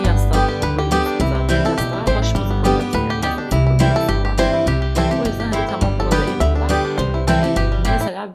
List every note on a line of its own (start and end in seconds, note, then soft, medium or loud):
0.00 0.33 G3 medium
0.00 0.31 D4 medium
0.00 0.48 G4 medium
0.04 0.42 G1 loud
0.04 0.60 G2 medium
0.04 0.46 B3 medium
0.33 0.61 D3 medium
0.33 1.48 G3 medium
0.33 0.61 G3 medium
0.33 0.43 B3 medium
0.33 0.61 B3 loud
0.33 0.43 G4 medium
0.33 0.62 G4 loud
0.33 0.43 D5 medium
0.33 0.44 G5 loud
0.48 0.78 G4 medium
0.62 1.00 D2 medium
0.62 0.90 D3 medium
0.62 0.78 B4 medium
0.78 0.91 G4 medium
0.91 1.19 D3 medium
0.91 1.19 G3 loud
0.91 1.01 B3 medium
0.91 1.19 B3 medium
0.91 1.01 G4 medium
0.91 1.21 G4 medium
0.91 1.19 G4 loud
0.91 1.01 D5 loud
0.91 1.01 G5 medium
1.06 1.20 D4 medium
1.20 1.57 C2 loud
1.20 1.75 C3 medium
1.20 1.65 E4 medium
1.35 1.75 C4 medium
1.48 1.64 E3 medium
1.48 2.34 G3 medium
1.48 1.64 G3 medium
1.48 1.59 C4 medium
1.48 1.65 C4 medium
1.48 1.59 E4 medium
1.48 1.64 E4 medium
1.48 1.59 C5 medium
1.48 1.59 G5 loud
1.65 1.78 C4 medium
1.65 1.77 E4 medium
1.65 1.79 A4 medium
1.78 2.03 B1 medium
1.78 2.06 B2 medium
1.78 2.05 G4 medium
1.93 2.07 E4 medium
2.06 2.31 A1 medium
2.06 2.35 A2 medium
2.06 2.16 C4 medium
2.06 2.16 E4 medium
2.06 2.16 C5 medium
2.06 2.22 C5 loud
2.06 2.17 G5 loud
2.22 2.35 E4 medium
2.35 2.72 G1 loud
2.35 2.91 G2 medium
2.35 2.63 G3 medium
2.51 2.79 B3 medium
2.64 2.80 D3 medium
2.64 3.80 G3 medium
2.64 2.80 G3 medium
2.64 2.74 B3 medium
2.64 2.80 B3 medium
2.64 2.74 G4 loud
2.64 2.79 G4 loud
2.64 2.74 D5 medium
2.64 2.74 G5 loud
2.80 3.19 B3 medium
2.80 2.94 B3 medium
2.80 2.93 G4 medium
2.93 3.31 D2 medium
2.93 3.21 A2 medium
2.93 3.10 B4 medium
3.10 3.22 G4 medium
3.22 3.50 B2 medium
3.22 3.32 B3 medium
3.22 3.32 G4 medium
3.22 3.50 G4 medium
3.22 3.32 D5 medium
3.22 3.33 G5 loud
3.38 3.51 D4 medium
3.51 3.89 C2 loud
3.51 4.06 C3 medium
3.51 3.65 E4 medium
3.67 4.06 E4 medium
3.79 4.07 E3 medium
3.79 4.08 G3 medium
3.79 5.01 G3 medium
3.79 3.90 C4 medium
3.79 4.08 C4 loud
3.79 3.90 E4 medium
3.79 4.08 E4 loud
3.79 3.90 C5 loud
3.79 3.90 G5 medium
3.96 4.09 A4 loud
4.09 4.46 G1 medium
4.09 4.64 G2 medium
4.09 4.24 G4 medium
4.25 4.67 G4 medium
4.37 4.65 E3 medium
4.37 4.66 G3 medium
4.37 4.48 C4 medium
4.37 4.66 C4 loud
4.37 4.48 E4 medium
4.37 4.66 E4 medium
4.37 4.48 C5 medium
4.37 4.53 C5 loud
4.37 4.48 G5 medium
4.53 4.93 E4 medium
4.66 5.03 C2 loud
4.66 5.22 C3 medium
4.66 4.81 G4 loud
4.82 5.11 G4 medium
4.95 5.11 E3 medium
4.95 5.11 G3 medium
4.95 5.05 C4 medium
4.95 5.11 C4 loud
4.95 5.06 E4 medium
4.95 5.10 E4 loud
4.95 5.25 A4 loud
4.95 5.06 C5 medium
4.95 5.06 G5 loud
5.11 5.25 C4 medium
5.11 5.24 E4 medium
5.11 5.26 G4 medium
5.25 5.62 G1 medium
5.25 5.53 B2 medium
5.25 5.39 G4 medium
5.40 6.03 G4 medium
5.52 5.81 A2 medium
5.52 5.63 C4 medium
5.52 5.82 E4 medium
5.52 5.64 E4 medium
5.52 5.64 C5 medium
5.52 5.64 G5 medium
5.69 5.82 C4 medium
5.81 6.19 G1 loud
5.81 6.37 G2 medium
5.81 7.22 G3 medium
6.00 6.11 A4 medium
6.11 6.26 D3 medium
6.11 6.27 G3 medium
6.11 6.27 B3 medium
6.11 6.21 B3 medium
6.11 6.22 G4 medium
6.11 6.26 G4 loud
6.11 6.40 B4 loud
6.11 6.22 D5 loud
6.11 6.22 G5 loud
6.27 6.67 B3 medium
6.27 6.41 B3 medium
6.27 6.40 G4 medium
6.40 6.77 D2 medium
6.40 6.67 D3 medium
6.40 6.55 E5 loud
6.55 6.83 D4 medium
6.69 6.97 D3 medium
6.69 6.97 G3 loud
6.69 6.79 B3 medium
6.69 6.97 B3 loud
6.69 6.79 G4 medium
6.69 6.97 G4 loud
6.69 6.79 D5 medium
6.69 6.97 D5 loud
6.69 6.80 G5 medium
6.85 6.98 D4 medium
6.98 7.35 C2 loud
6.98 7.54 C3 medium
6.98 7.25 C5 medium
7.14 7.27 E4 medium
7.27 7.43 E3 medium
7.27 7.43 G3 loud
7.27 7.37 C4 loud
7.27 7.43 C4 medium
7.27 7.37 E4 medium
7.27 7.43 E4 medium
7.27 7.57 A4 medium
7.27 7.37 C5 medium
7.27 7.38 G5 medium
7.43 7.57 C4 medium
7.43 7.56 E4 medium
7.43 7.55 G4 medium
7.56 7.93 G1 medium
7.56 7.84 B2 medium
7.56 7.83 G4 medium
7.72 8.08 G3 medium
7.85 8.08 A2 medium
7.85 7.95 C4 medium
7.85 7.95 E4 medium
7.85 8.08 G4 medium
7.85 7.96 C5 medium
7.85 7.96 G5 loud
8.01 8.08 E4 medium